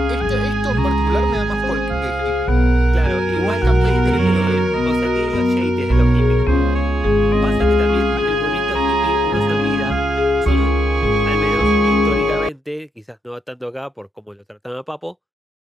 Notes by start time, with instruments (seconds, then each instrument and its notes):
Already playing: upright bass C#2, marimba C#4, viola G#4, oboe F5, tine electric piano A#5
0.20 upright bass G#1, marimba G#4, oboe G#5
0.77 upright bass C#2, marimba C#4, oboe A#5
1.07 marimba G#4
1.34 upright bass G#1, oboe G#5
1.63 marimba C#4, tine electric piano C5
1.90 upright bass C#2, oboe F5
2.19 marimba G#4
2.47 upright bass B1, marimba B3, viola A#4, oboe F#5
3.04 upright bass F#2, marimba F#4, oboe G#5
3.34 marimba D#4
3.62 upright bass B1, marimba F#4, oboe F#5
3.90 marimba B3
4.18 upright bass F#2, oboe C#5
4.47 marimba F#4
4.74 upright bass B1, marimba B3, oboe D#5
5.05 marimba F#4
5.33 upright bass F#2, marimba B3
5.61 marimba F#4
5.89 upright bass B1, marimba B3, oboe C#5
6.18 marimba G#4
6.39 viola A#4
6.46 upright bass C#2, harmonium C#3 C#4 F4, marimba C#4, viola G#4, oboe C5
6.75 oboe C#5
7.04 upright bass G#1, marimba G#4
7.32 marimba C4, oboe D#5
7.60 upright bass C#2, marimba G#4, oboe F5
7.89 marimba C#4
8.17 upright bass G#1, marimba G#4, oboe G#5
8.45 harmonium C#4
8.75 upright bass C#2, marimba C#4, oboe A#5
9.04 marimba G#4
9.32 upright bass G#1, oboe G#5
9.40 oboe A#5
9.48 oboe G#5
9.60 marimba C#4
9.89 upright bass C#2, oboe F5
10.18 marimba G#4
10.46 upright bass C#2, harmonium D#3 C#4 F4, marimba C#4, viola G#4, oboe C#6
11.03 upright bass G#1, marimba G#4
11.32 marimba D#4
11.60 upright bass C#2, marimba G#4
11.89 marimba C#4, tine electric piano G#4
12.11 tine electric piano C#5
12.17 upright bass G#1
12.30 tine electric piano D#5
12.45 marimba G#4